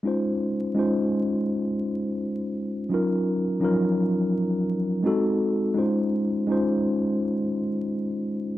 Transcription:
X:1
M:4/4
L:1/8
Q:"Swing 16ths" 1/4=84
K:Db
V:1 name="Tine electric piano"
[A,DEFc] z [A,DEFc]2 z4 | [G,DEFB] z [F,G,DEFB]2 z2 [A,CEG=A]2 | [A,DEFc] z [A,DEFc]2 z4 |]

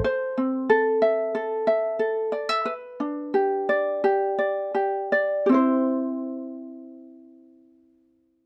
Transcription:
X:1
M:4/4
L:1/16
Q:1/4=85
K:C
V:1 name="Ukulele"
c2 C2 A2 e2 A2 e2 A2 d e | B2 D2 G2 d2 G2 d2 G2 d2 | [CEGc]16 |]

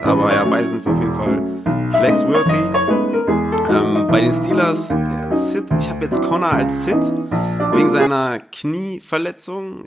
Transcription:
X:1
M:4/4
L:1/8
Q:"Swing" 1/4=149
K:Alyd
V:1 name="Upright piano"
B c2 z4 z | z e d c d c B ^A | G A F D E4 | z8 |
z4 z =D ^E G |]
V:2 name="Upright piano" clef=bass
[A,,,C,]2 [F,A,C] z [E,,,E,,]2 [F,A,C] z | B,,,2 [G,A,B,CD] z F,,,2 [G,A,B,CD] z | [E,,G,]2 [E,F,G,D] z [B,,,E,]2 [E,F,G,D] z | D,,2 [F,CD] z =D,,2 [F,=C=DE] z |
[C,,C,]2 [E,B,CD] z ^A,,,2 [F,G,^A,=D] z |]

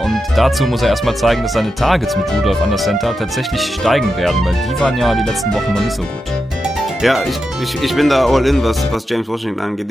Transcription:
X:1
M:4/4
L:1/16
Q:"Swing" 1/4=241
K:Aphr
V:1 name="Accordion"
^g4 e2 ^c2 d2 ^F2 =B2 d2 | ^c2 d2 e2 f2 e2 z6 | (3d2 c2 d2 e2 d2 c2 d2 e2 f2 | _e2 g2 a2 f2 e2 G2 c2 e2 |
(3d2 f2 a2 c'2 b2 a2 c2 f2 a2 | g6 f2 e6- e z | [K:Am] z16 | z16 |
z16 |]
V:2 name="Steel-string acoustic guitar"
z16 | z16 | z16 | z16 |
z16 | z16 | [K:Am] z8 e2 g2 a2 f2 | e2 f2 (3e2 d2 B2 A4 G2 F2- |
F8 z8 |]
V:3 name="Steel-string acoustic guitar"
[E,=B,D^G]2 z2 [E,B,DG]2 z2 [E,B,DG]2 z2 [E,B,DG]2 z2 | [^C,E,A,^CG]2 z2 [C,E,A,CG]2 z2 [C,E,A,CG]2 z2 [C,E,A,CG]2 z2 | [D,G,DEA]2 z2 [D,G,DEA]2 z2 [D,G,DEA]2 z2 [D,G,DEA]2 z2 | [F,C_EA]2 z2 [F,CEA]2 z2 [F,CEA]2 z2 [F,CEA]2 z2 |
[D,F,B,DA]2 z2 [D,F,B,DA]2 z2 [D,F,B,DA]2 z2 [D,F,B,DA]2 z2 | [^C,E,A,^CG]2 z2 [C,E,A,CG]2 z2 [C,E,A,CG]2 z2 [C,E,A,CG]2 z2 | [K:Am] [E,G,CEA]2 z2 [E,G,CEA]2 z2 [E,G,CEA]2 z2 [E,G,CEA]2 [CEA]2 | [F,CEA]2 z2 [F,CEA]2 z2 [F,CEA]2 z2 [F,CEA]2 [CEA]2 |
[D,F,CDA]2 z2 [D,F,CDA]2 z2 [D,F,CDA]2 z2 [D,F,CDA]2 [DA]2 |]
V:4 name="Upright bass" clef=bass
E,,4 D,,4 ^C,,4 =B,,,4 | A,,,4 G,,,4 A,,,2 z2 B,,,4 | A,,,4 C,,4 D,,4 E,,2 z2 | F,,4 A,,4 G,,4 F,,4 |
B,,,4 C,,4 D,,4 B,,,4 | A,,,4 F,,,4 E,,,4 G,,,4 | [K:Am] A,,,4 C,,4 E,,4 G,,4 | F,,4 D,,4 C,,4 E,,4 |
D,,4 C,,4 D,,4 C,,4 |]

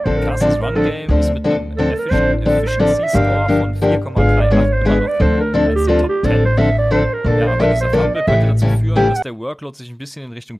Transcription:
X:1
M:3/4
L:1/16
Q:"Swing" 1/4=175
K:Dm
V:1 name="Clarinet"
(3c2 B2 c2 d2 B2 A2 z2 | z8 A2 B2 | c2 E2 A2 c2 d2 e2 | f6 z6 |
^e2 d2 ^c2 =c2 =B2 d2 | c2 B2 A2 G2 F2 G2 | A2 c2 e2 d2 c2 B2 | A2 c2 e2 c2 d2 _e2 |
e2 z6 g2 ^f2 |]
V:2 name="Steel-string acoustic guitar"
[D,F,CDA]2 z2 [D,F,CDA] z3 [D,F,CDA] z3 | [D,F,CDA]2 z2 [D,F,CDA] z3 [D,F,CDA] z3 | [D,F,CDA]2 z2 [D,F,CDA] z3 [D,F,CDA] z3 | [D,F,B,DG]2 z2 [D,F,B,DG] z3 [D,F,B,DG] z3 |
[D,^G,=B,^E^G]2 z2 [D,G,B,EG] z3 [D,G,B,EG] z3 | [D,F,CDA]2 z2 [D,F,CDA] z3 [D,F,CDA] z3 | [D,F,CDA]2 z2 [D,F,CDA] z3 [D,F,CDA] z3 | [D,F,B,DA]2 z2 [D,F,B,DA] z3 [D,F,B,DA] z3 |
[^C,E,A,^CG]2 z2 [C,E,A,CG] z3 [C,E,A,CG] z3 |]
V:3 name="Upright bass" clef=bass
A,,,12 | D,,12 | A,,,12 | G,,,12 |
^G,,,12 | D,,12 | A,,,12 | B,,,12 |
A,,,12 |]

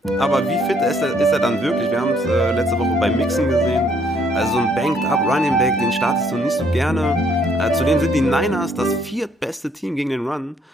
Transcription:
X:1
M:4/4
L:1/16
Q:"Swing" 1/4=220
K:Gmix
V:1 name="Accordion"
B2 d4 f2 g2 f2 e2 d2 | d4 e3 z d4 d2 B2 | c2 e4 f2 g2 f2 e2 d2 | c2 d2 e2 f2 g4 e2 g2 |
a2 g4 b2 a2 g2 a4 | g2 g2 a4 g2 e2 d4 | c2 z4 f2 g4 e4 | d3/2 c/2 d2 c4 B4 z4 |
G2 z12 z2 |]
V:2 name="Flute"
B2 d4 f2 g2 f3/2 f/2 e2 d2 | d4 e3 e d4 d2 B2 | c2 e4 f2 g2 f2 e2 d3/2 B/2 | c2 d2 e2 f2 g2 g2 e4 |
a2 g4 b2 a2 g2 a4 | g2 g2 a4 g2 e2 d4 | c2 z4 f2 g2 f2 e4 | d4 c4 B4 z4 |
G2 z12 z2 |]
V:3 name="Grand piano"
G,,4 [B,DG]4 [B,DG]4 [B,DG]4 | G,,4 [B,DG]4 [B,DG]4 [B,DG]4 | F,,4 [A,CF]4 [A,CF]4 [A,CF]4 | E,,4 [G,CE]4 [G,CE]4 [G,CE]4 |
G,,4 [G,B,D]4 [G,B,D]4 [G,B,D]4 | G,,4 [G,B,D]4 [G,B,D]4 [G,B,D]4 | F,,4 [F,A,C]4 [F,A,C]4 [F,A,C]4 | E,,4 [E,G,C]4 G,,4 [D,G,B,]4 |
[G,,D,G,B,D]2 z12 z2 |]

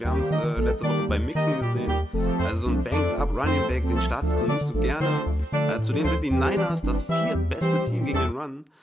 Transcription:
X:1
M:4/4
L:1/16
Q:1/4=115
K:F
V:1 name="Horn section"
z2 [_E_e] z3 [Dd]2 z2 [Ee]2 [G,G] z [G,G] z | z2 [Cc] z3 [Dd]2 z2 [Cc]2 z2 [A,A] z | z2 [Dd] z3 [Cc]2 z2 [Dd]2 z2 [Cc] z | z2 [Dd] z3 [Ee]2 z2 [Cc]2 z2 [A,A] z |]
V:2 name="Analog polysynth"
[_E,G,B,G]2 z2 [E,G,B,A] z [E,G,B,G]2 z2 [E,G,B,G]2 z [E,G,B,G]2 z | [F,A,CA]2 z2 [F,A,CD] z [F,A,CA]2 z2 [F,A,CA]2 z [F,A,CA]2 z | [F,A,DA]2 z2 [F,A,DA] z [F,A,DA]2 z2 [F,A,DA]2 z [F,A,DA]2 z | [E,G,CG]2 z2 [E,G,CD] z [E,G,CG]2 z2 [E,G,CG]2 z [E,G,CG]2 z |]
V:3 name="Analog synth bass" clef=bass
_E,,2 _E, E, B,,,2 E,2 E,,2 E,2 B,,2 E,,2 | F,,,2 F,, F,, C,,2 F,,2 F,,,2 F,,2 D,,2 C,,2 | D,,2 D, D, A,,,2 D,2 D,,2 D,2 A,,2 D,,2 | E,,2 E, E, G,,,2 E,2 E,,2 E,2 B,,2 E,,2 |]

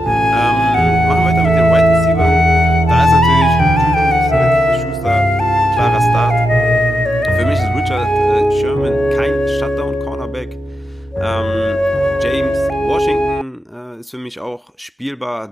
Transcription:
X:1
M:3/4
L:1/16
Q:1/4=82
K:F#dor
V:1 name="Flute"
g4 f4 e4 | f4 a2 b g =g a g f | e4 =f2 a2 g3 ^e | d3 c d e f2 g3 z |
c8 z4 | c8 g4 |]
V:2 name="Harp"
[A,,,A]2 E2 E,,2 E2 A2 E2 | [E,,,E,,]2 E2 B,,2 E2 =D,,2 [A=d]2 | =C,,2 =F2 =G,,2 F2 ^A,,,2 [^Ad]2 | B,,,2 D2 F,,2 D2 G2 D2 |
[C,,B,EGc]12 | F,,,2 E2 C,,2 E2 G2 E2 |]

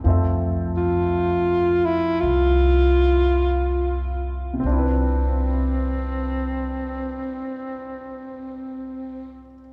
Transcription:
X:1
M:4/4
L:1/8
Q:"Swing" 1/4=47
K:C
V:1 name="Alto saxophone"
z F2 E F3 z | C8 |]
V:2 name="Grand piano"
[F,A,CAe]8 | [C,CDEB]8 |]
V:3 name="Upright bass" clef=bass
F,,4 C,,4 | C,,8 |]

